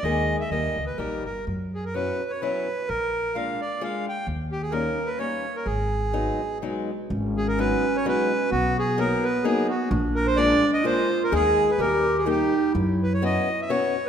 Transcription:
X:1
M:3/4
L:1/16
Q:"Swing" 1/4=128
K:G#m
V:1 name="Accordion"
d3 e d3 B A2 A2 | z2 G A B3 c B4 | A4 ^e2 =d2 e2 =g2 | z2 =G ^G A3 B c3 A |
G8 z4 | z2 G A B3 c B4 | F2 G2 A2 B2 G2 F2 | z2 A ^B =d3 ^d B3 A |
G3 B A3 G =G4 | z2 B c d3 e c3 z |]
V:2 name="Clarinet"
z12 | z12 | z12 | z12 |
z12 | C12 | B,12 | =D8 ^E4 |
G4 =G4 D4 | E8- E2 z2 |]
V:3 name="Steel-string acoustic guitar"
[G,A,DG]4 [=G,A,D=G]2 z2 [G,A,DG]2 z2 | z4 [F,B,CE]2 z2 [F,B,CE]2 z2 | z4 [G,A,=D^E]2 z2 [G,A,DE]2 z2 | z4 [=G,A,CD]2 z2 [G,A,CD]2 z2 |
z4 [F,G,B,D]2 z2 [F,G,B,D]2 z2 | z4 [F,G,B,D]2 z2 [F,G,B,D]2 z2 | z4 [F,A,B,D]2 z2 [F,A,B,D]2 z2 | z4 [G,A,=D^E]2 z2 [G,A,DE]2 z2 |
[G,A,DG]4 [=G,A,D=G]2 z2 [G,A,DG]2 z2 | z4 [B,CEF]2 z2 [B,CEF]2 z2 |]
V:4 name="Upright bass" clef=bass
D,,4 D,,2 C,,2 A,,,2 =G,,,2 | F,,8 z4 | A,,,8 z4 | D,,8 z4 |
G,,,8 z4 | G,,,8 z4 | B,,,8 z4 | A,,,8 z4 |
D,,4 D,,8 | F,,8 z4 |]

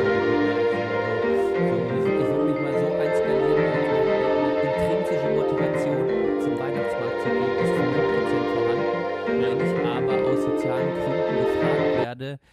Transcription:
X:1
M:6/4
L:1/8
Q:1/4=179
K:Gm
V:1 name="Marimba"
B A z B d c B G f c z G | c A z c e d c G f d c G | c A z c e d c G f d c G | B A z B d c B G f c B G |
B A z B d c B G f c B G | c A z c e d c G f d c G |]
V:2 name="Clarinet"
B B B B B B B B B B B z | A A A A A A A A A A A A | A A A A A A A A A A A z | B B B B B B B B B B B B |
B B B B B B B B B B B z | A A A A A A A A A A A A |]
V:3 name="Violin section"
[FB]8- [FB]3 z | [EA]12- | [EA]8- [EA]3 z | [FB]12- |
[FB]8- [FB]3 z | [EA]12 |]
V:4 name="Vibraphone"
F D F z B z A z F z3 | E D E z A z G z E z3 | E D E z A z G z E z3 | F D F z B z A z F A z2 |
F D F z B z A z F A z2 | E D E z A z G z E G z2 |]
V:5 name="Cello" clef=bass
A, z3 G, z2 B, z F, z C, | G, z3 F, z2 A, z E, D, C, | G, z3 F, z2 A, z E, D, C, | A, z3 G, z2 B, z F, D, C, |
A, z3 G, z2 B, z F, D, C, | G, z3 F, z2 A, z E, D, C, |]
V:6 name="Bassoon" clef=bass
G,,12 | F,,12- | F,,12 | G,,12- |
G,,12 | F,,12 |]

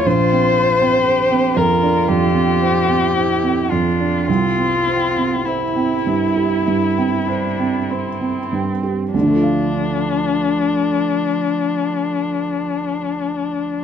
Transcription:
X:1
M:4/4
L:1/16
Q:1/4=51
K:Dm
V:1 name="Violin"
c6 B2 G6 F2 | F4 E8- E2 z2 | D16 |]
V:2 name="Cello"
F4 G2 F6 E2 D2 | C4 E6 D2 C4 | F,16 |]
V:3 name="Felt piano"
B,,, C c C c C F,, D F,, C c C c C F,, D | C,, C c C c C G,, G G,, C c C c C G,, G | [D,,D,A,Ff]16 |]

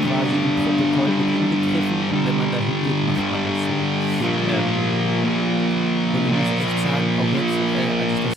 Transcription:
X:1
M:6/8
L:1/8
Q:3/8=58
K:Gm
V:1 name="Distorted electric guitar" clef=bass
[G,,D,G,]3 [G,,D,G,]3 | [G,,D,G,]3 [G,,D,G,]3 | [B,,F,B,]3 [B,,F,B,]3 | [B,,F,B,]3 [B,,F,B,]3 |]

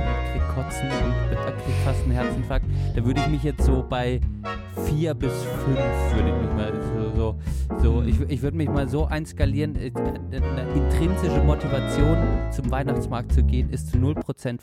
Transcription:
X:1
M:4/4
L:1/8
Q:"Swing" 1/4=186
K:F#
V:1 name="Trumpet section"
[DABc] z4 [DABd] z2 | [FGBd] z4 [EABd] z2 | z3 [FGAe] z4 | z3 [FAc=e] z4 |
[K:B] z8 | z8 | z8 | z8 |
z8 | z8 | z8 |]
V:2 name="Saxophone section"
[DAce]2 [CFAd] [CFAe] [DAcf]2 [CFAd] [B,FGc]- | [B,FGc] [G,DFB]4 z3 | z8 | z8 |
[K:B] [F,CDA] [F,CDB] [CFAd] [A,DFc]2 [F,CDB]2 [=G,=DE=A]- | [=G,=DE=A]4- [G,DEA] z3 | z8 | z8 |
[F,CDA] [F,CDB]3 [CFAd] [A,DFc]2 [CFAd] | [CGAe]6 z2 | z8 |]
V:3 name="Grand piano"
z4 z [A,B,CDF] z2 | z4 z [G,A,B,DE] z2 | z6 [F,A,CEG] z | z4 z [F,A,C=EG] z2 |
[K:B] z6 [F,B,CDA] z | z6 z [F,=A,CEG] | z4 z [F,=A,CEG] z2 | z4 z [^E,A,=C=DG] z2 |
z4 z [F,A,CDF] z2 | z [G,A,CEG] z [=A,B,CE=G] z3 [^A,B,DF^G] | z6 z [B,CDEG] |]
V:4 name="Trombone section" clef=bass
z8 | z8 | z8 | z8 |
[K:B] [D,F,A,] [D,F,B,] [F,A,D] [F,A,C]2 [D,F,B,]2 [B,,=D,=A,]- | [B,,=D,=A,]4- [B,,D,A,] z3 | z8 | z8 |
[C,F,A,] [C,F,B,]3 [F,A,D] [F,A,C]2 [F,A,D] | [G,CE]6 z2 | z8 |]
V:5 name="Upright bass" clef=bass
B,,,2 D,,2 B,,,2 A,,,2 | G,,,2 F,,,2 C,, z (3A,,, G,,, E,,, | F,,,2 G,,,2 A,,,2 B,,, z | C,,2 G,,2 F,,2 A,,2 |
[K:B] B,,2 B,,,2 C,,2 D,,2 | E,,2 B,,,2 D,,2 =C,, z | =D,,2 E,,2 F,,2 (3=A,, F,, D,, | =F,,2 _A,,2 ^A,,2 ^E,,2 |
D,,2 C,,2 D,,2 C,, z | A,,,2 G,,,2 =A,,,2 B,,,2 | G,,,2 C,,2 D,,2 F,, z |]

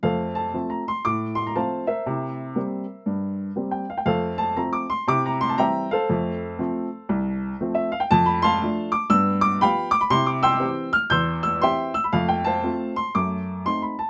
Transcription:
X:1
M:4/4
L:1/16
Q:"Swing" 1/4=119
K:F
V:1 name="Upright piano"
[Acf]2 a3 b c'2 d'2 c' b [cfa]2 [Bce]2- | [Bce]12- [Bce] g f g | [Acf]2 a2 b d' c'2 d' b c' a [egb]2 [Acf]2- | [Acf]12- [Acf] e f g |
[K:C] a b [fac']4 d'2 e'2 d'2 [fgb]2 d' b | c' d' [gc'e']4 f'2 [c'e'g']2 e'2 [egc']2 e' b | f g [cfa]4 c'2 d'4 c' b a2 |]
V:2 name="Upright piano"
[F,,A,]4 [F,A,C]4 A,,4 [F,A,C]4 | [C,E]4 [G,B,C]4 G,,4 [G,B,C]4 | [F,,A,]4 [F,A,C]4 [C,E]4 [E,G,C]4 | [F,,A,]4 [F,A,C]4 C,,4 [F,A,C]4 |
[K:C] F,,4 [F,A,D]4 [G,,B,]4 [F,B,G]4 | [C,E]4 [E,CG]4 E,,4 [E,CG]4 | [F,,A,]4 [A,CF]4 [^F,,A,]4 [A,C^D]4 |]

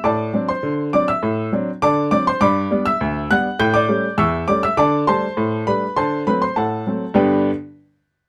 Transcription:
X:1
M:2/4
L:1/16
Q:1/4=101
K:G
V:1 name="Upright piano"
[dad']3 [cc']3 [dd'] [ee']- | [ee']2 z2 [dad']2 [dd'] [cc'] | [dbd']3 [ee']3 [ff']2 | [gg'] [dd']3 [e^c'e']2 [dd'] [ee'] |
[dad']2 [cac']4 [Bb]2 | [cac']2 [Bb] [cc'] [Afa]4 | [G,,D,B,DGBg]2 z6 |]
V:2 name="Upright piano" clef=bass
A,,2 [F,CD]2 D,2 [F,CD]2 | A,,2 [F,CD]2 D,2 [F,CD]2 | G,,2 [G,B,D]2 D,,2 [G,B,D]2 | A,,2 [G,A,^C]2 E,,2 [G,A,C]2 |
D,2 [G,A,D]2 A,,2 [G,A,D]2 | D,2 [F,A,C]2 A,,2 [F,A,C]2 | z8 |]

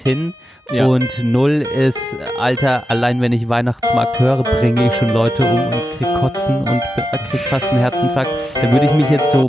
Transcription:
X:1
M:6/8
L:1/16
Q:3/8=64
K:Eb
V:1 name="Harpsichord"
e4 d2 c4 B2 | A2 B2 c2 g6 | f2 e2 d2 B c d B c d | e6 f g f e d c |
e4 d2 c4 B2 |]
V:2 name="Harpsichord" clef=bass
z12 | z12 | B,4 =A,2 G,4 F,2 | E,2 F,2 G,2 D6 |
G,2 F,2 E,2 C, D, E, C, D, E, |]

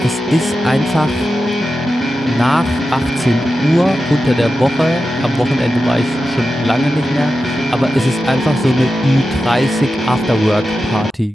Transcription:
X:1
M:4/4
L:1/8
Q:"Swing" 1/4=151
K:E
V:1 name="Overdriven electric guitar" clef=bass
[B,,F,] [B,,F,] [B,,G,] [B,,G,] [B,,F,] [B,,F,] [B,,G,] [B,,G,] | [E,,B,,] [E,,B,,] [E,,C,] [E,,C,] [E,,B,,] [E,,B,,] [E,,C,] [E,,C,] | [E,,B,,] [E,,B,,] [E,,C,] [E,,C,] [E,,B,,] [E,,B,,] [E,,C,] [E,,C,] | [E,,B,,] [E,,B,,] [E,,C,] [E,,C,] [E,,B,,] [E,,B,,] [E,,C,] [E,,C,] |
[E,,B,,] [E,,B,,] [E,,C,] [E,,C,] [E,,B,,] [E,,B,,] [E,,C,] [E,,C,] | [A,,E,] [A,,E,] [A,,F,] [A,,F,] [A,,E,] [A,,E,] [A,,F,] [A,,F,] | [A,,E,] [A,,E,] [A,,F,] [A,,F,] [A,,E,] [A,,E,] [A,,F,] [A,,F,] |]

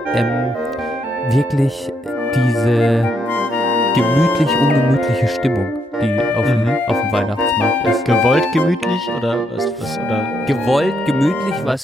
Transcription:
X:1
M:2/4
L:1/16
Q:1/4=123
K:Bb
V:1 name="Flute"
B d B d B c B c | A c A c A c A c | d6 f2 | g2 c'2 b4 |
c'4 b2 e2 | f6 z2 | d6 f2 | g2 c'2 b2 g2 |
f2 g2 a2 c'2 | b4 z2 f2 | [K:Eb] g6 a2 | b4 c'2 g2 |]
V:2 name="Oboe"
B4 c4 | A6 z2 | f d f d f d f d | B c B c B c B c |
c4 G4 | B4 A2 z2 | B2 B2 B2 B2 | c2 c2 c2 c2 |
c2 c2 c2 c2 | d2 d2 d2 d2 | [K:Eb] B8- | B8 |]
V:3 name="Clarinet"
g2 f2 e2 g2 | a4 z4 | F D F D F D F D | E C E C E C E C |
C2 D2 E4 | F4 F2 z2 | F2 F2 F2 F2 | E2 E2 E2 E2 |
F2 F2 F2 F2 | F2 F2 F2 G2 | [K:Eb] E, G, B, E F, B, D F | E, G, B, E B, G, E, G, |]
V:4 name="French horn"
D F D F B, C B, C | A, C A, C D2 C2 | D B, D B, D B, D B, | B, G, B, G, B, G, B, G, |
F,4 B,4 | C4 F2 D2 | D2 D2 D2 D2 | C2 C2 C2 C2 |
C2 C2 C2 C2 | B,2 B,2 B,2 B,2 | [K:Eb] B,8 | G,8 |]
V:5 name="Bassoon" clef=bass
D,,4 E,,4 | F,,4 F,,4 | B,,4 B,,4 | B,,4 B,,4 |
A,,4 G,,4 | F,,6 z2 | B,,2 B,,2 B,,2 B,,2 | B,,2 B,,2 B,,2 B,,2 |
A,,2 A,,2 F,,2 F,,2 | B,,2 B,,2 B,,2 B,,2 | [K:Eb] E,,4 D,,4 | E,,8 |]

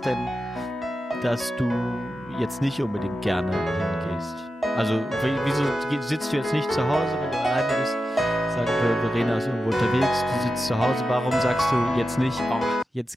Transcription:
X:1
M:3/4
L:1/16
Q:1/4=114
K:E
V:1 name="Grand piano"
g2 f4 e2 d2 c2 | B8- B2 [DF]2 | [EG] [Ac] [Be]6 [Bd]4 | [Ac]2 [GB] [FA] [GB]6 [EG]2 |
[FA]2 [df]3 [eg] [df] [Bd] [ce]4 | [Bd]4 [Ac]6 z2 | [FB]2 [dg]6 [df]4 | [Be]2 [gc']6 [gb]2 [GB]2 |]
V:2 name="Grand piano"
B,,,4 [B,D]4 [F,B,D]4 | B,,,4 [B,E]4 [B,,,F,B,D]4 | E,,4 [B,E]4 [G,B,E]4 | G,,,4 [B,E]4 [G,B,E]4 |
F,,,4 [CE]4 [A,CE]4 | A,,,4 [CF]4 [A,CF]4 | F,,,4 [B,D]4 [A,B,D]4 | G,,,4 [B,E]4 [G,B,E]4 |]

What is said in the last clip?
denn, dass du jetzt nicht unbedingt gerne hingehst? Also, wie- wieso sitzt du jetzt nicht zu Hause, wenn du alleine bist? Sagen wir, Verena ist irgendwo unterwegs, du sitzt zu Hause. Warum sagst du jetzt nicht, oh, jetzt